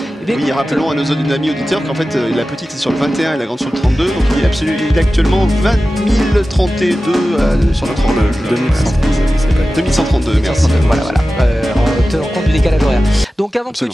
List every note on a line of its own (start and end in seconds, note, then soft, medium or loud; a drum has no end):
0.06 3.33 D#3 medium
0.06 3.33 C#4 medium
0.06 1.93 F5 medium
0.06 3.33 G#5 medium
0.06 ride medium
0.29 0.36 D#3 medium
0.29 snare soft
0.29 ride medium
0.42 0.64 G3 medium
0.42 snare soft
0.53 ride medium
0.65 0.71 D#3 medium
0.77 snare medium
0.77 ride medium
0.89 1.23 D#3 loud
1.00 ride medium
1.24 1.30 D#3 medium
1.24 ride medium
1.47 1.70 G#3 loud
1.47 ride medium
1.60 snare soft
1.71 1.82 D#3 loud
1.71 ride medium
1.83 1.89 D#3 medium
1.95 2.05 D#3 medium
1.95 3.35 D#5 medium
1.95 ride medium
2.07 2.17 G#3 medium
2.18 2.25 D#4 medium
2.18 ride medium
2.31 2.40 G3 medium
2.31 snare medium
2.42 2.52 C#4 loud
2.42 ride medium
2.66 ride medium
2.89 3.00 D#3 medium
2.89 snare medium
2.89 ride medium
2.96 snare medium
2.96 ride medium
3.01 snare medium
3.01 ride medium
3.07 snare medium
3.07 ride medium
3.12 snare loud
3.12 ride medium
3.26 3.35 C#4 medium
3.61 snare medium
3.73 snare medium
3.83 3.94 G#1 loud
3.83 7.58 G#3 medium
3.83 7.58 F#4 medium
3.83 5.71 A#4 medium
3.83 13.24 C#5 medium
3.83 kick loud
3.83 crash loud
3.83 ride medium
3.83 shaker soft
4.07 4.14 G#3 medium
4.07 snare soft
4.07 ride medium
4.07 shaker medium
4.20 4.29 G#1 medium
4.20 4.42 A#3 medium
4.20 snare soft
4.20 shaker soft
4.31 snare loud
4.31 clap loud
4.31 ride loud
4.31 shaker soft
4.43 4.49 G#3 medium
4.43 kick loud
4.55 ride medium
4.55 shaker medium
4.67 5.01 G#3 loud
4.67 shaker soft
4.78 ride medium
4.78 shaker soft
4.90 kick medium
5.02 5.12 D#1 medium
5.02 5.08 G#3 medium
5.02 kick loud
5.02 ride medium
5.02 shaker medium
5.14 5.33 G#1 medium
5.14 shaker soft
5.25 5.48 C#4 loud
5.25 snare loud
5.25 clap loud
5.25 ride medium
5.25 shaker soft
5.38 5.70 G#1 medium
5.38 snare soft
5.49 5.60 G#3 loud
5.49 ride medium
5.49 shaker medium
5.62 5.67 G#3 medium
5.62 shaker soft
5.73 5.83 G#1 loud
5.73 5.83 G#3 medium
5.73 11.36 G#5 medium
5.73 kick loud
5.73 ride medium
5.73 shaker soft
5.85 5.95 C#4 medium
5.96 6.03 G#4 medium
5.96 ride medium
5.96 shaker medium
6.09 6.18 G#1 medium
6.09 6.18 A#3 medium
6.09 snare medium
6.09 shaker soft
6.20 6.30 F#4 loud
6.20 snare loud
6.20 clap loud
6.20 ride medium
6.20 shaker soft
6.32 kick loud
6.43 ride medium
6.43 shaker medium
6.56 kick loud
6.56 shaker soft
6.67 6.78 G#3 medium
6.67 ride medium
6.67 shaker soft
6.80 ride soft
6.91 snare soft
6.91 ride medium
6.91 shaker medium
7.03 7.13 F#4 medium
7.03 ride soft
7.03 shaker soft
7.15 snare loud
7.15 clap loud
7.15 ride loud
7.15 shaker soft
7.38 7.57 D#1 medium
7.38 snare loud
7.38 ride medium
7.38 shaker medium
7.50 shaker soft
7.62 7.72 D#1 loud
7.62 11.36 D#4 medium
7.62 kick loud
7.62 ride medium
7.62 shaker soft
7.85 7.92 D#3 medium
7.85 snare soft
7.85 ride medium
7.85 shaker medium
7.98 8.07 D#1 medium
7.98 8.20 G3 medium
7.98 snare soft
7.98 shaker soft
8.09 snare loud
8.09 clap loud
8.09 ride medium
8.09 shaker soft
8.21 8.27 D#3 medium
8.21 kick loud
8.33 ride medium
8.33 shaker medium
8.45 8.79 D#3 loud
8.45 shaker soft
8.56 ride medium
8.56 shaker soft
8.69 kick loud
8.80 8.90 A#1 medium
8.80 8.86 D#3 medium
8.80 kick medium
8.80 ride medium
8.80 shaker medium
8.92 9.11 D#1 medium
8.92 shaker soft
9.03 9.26 G#3 loud
9.03 snare loud
9.03 clap loud
9.03 ride medium
9.03 shaker soft
9.14 9.47 D#1 medium
9.14 snare soft
9.27 9.38 D#3 loud
9.27 ride medium
9.27 shaker medium
9.39 9.45 D#3 medium
9.39 shaker soft
9.51 9.61 D#1 loud
9.51 9.61 D#3 medium
9.51 kick loud
9.51 ride medium
9.51 shaker soft
9.63 9.73 G#3 medium
9.74 9.81 D#4 medium
9.74 ride medium
9.74 shaker medium
9.87 9.96 D#1 medium
9.87 9.96 G3 medium
9.87 snare medium
9.87 shaker soft
9.98 10.08 C#4 loud
9.98 snare loud
9.98 clap loud
9.98 ride loud
9.98 shaker soft
10.11 kick loud
10.22 ride medium
10.22 shaker medium
10.34 kick loud
10.34 shaker soft
10.46 10.56 D#3 medium
10.46 ride medium
10.46 shaker soft
10.58 10.83 D#2 loud
10.58 ride soft
10.69 10.79 D#3 medium
10.69 snare soft
10.69 ride medium
10.69 shaker medium
10.81 10.91 G#1 medium
10.81 10.91 D#3 loud
10.81 ride soft
10.81 shaker soft
10.92 snare loud
10.92 clap loud
10.92 ride medium
10.92 shaker soft
11.16 11.28 D#3 medium
11.16 kick loud
11.16 ride medium
11.16 shaker medium
11.29 11.39 G3 loud
11.29 shaker soft
11.40 11.50 G#1 loud
11.40 13.24 G#3 medium
11.40 13.24 F#4 medium
11.40 13.24 A#4 medium
11.40 kick loud
11.40 ride medium
11.40 shaker soft
11.63 11.70 G#3 medium
11.63 snare soft
11.63 ride medium
11.63 shaker medium
11.75 11.85 G#1 medium
11.75 11.98 A#3 medium
11.75 snare medium
11.75 shaker soft
11.87 snare loud
11.87 clap loud
11.87 ride medium
11.87 shaker soft
11.99 12.05 G#3 medium
11.99 kick loud
12.11 ride medium
12.11 shaker medium
12.23 12.57 G#3 loud
12.23 shaker soft
12.34 ride loud
12.34 shaker soft
12.46 kick medium
12.58 12.68 D#1 medium
12.58 12.64 G#3 medium
12.58 kick medium
12.58 ride medium
12.58 shaker medium
12.70 12.89 G#1 medium
12.70 shaker soft
12.81 13.04 C#4 loud
12.81 snare loud
12.81 clap loud
12.81 ride medium
12.81 shaker soft
12.94 13.24 G#1 medium
12.94 snare soft
13.04 13.16 G#3 loud
13.04 ride medium
13.04 shaker medium
13.17 13.23 G#3 medium
13.17 shaker soft